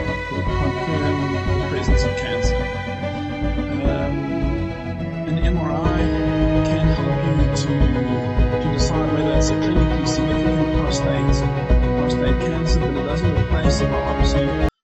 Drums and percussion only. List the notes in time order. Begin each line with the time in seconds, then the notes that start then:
0.47 taiko
1.45 taiko
1.88 taiko
2.44 taiko
3.42 taiko
3.85 taiko
4.42 taiko
5.42 taiko
5.85 taiko
6.42 taiko
6.83 taiko
7.38 taiko
7.81 taiko
8.37 taiko
8.79 taiko
9.34 taiko
9.76 taiko
10.32 taiko
10.74 taiko
11.29 taiko
11.70 taiko
12.26 taiko
12.68 taiko
13.24 taiko low-mid
13.37 taiko low-mid
13.51 taiko low
13.65 taiko
14.20 taiko
14.34 taiko low
14.62 taiko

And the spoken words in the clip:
would confirm the presence of cancer. Um, an MRI can help you to, to decide whether it's a clinically significant prostate or prostate cancer, but it doesn't replace a biopsy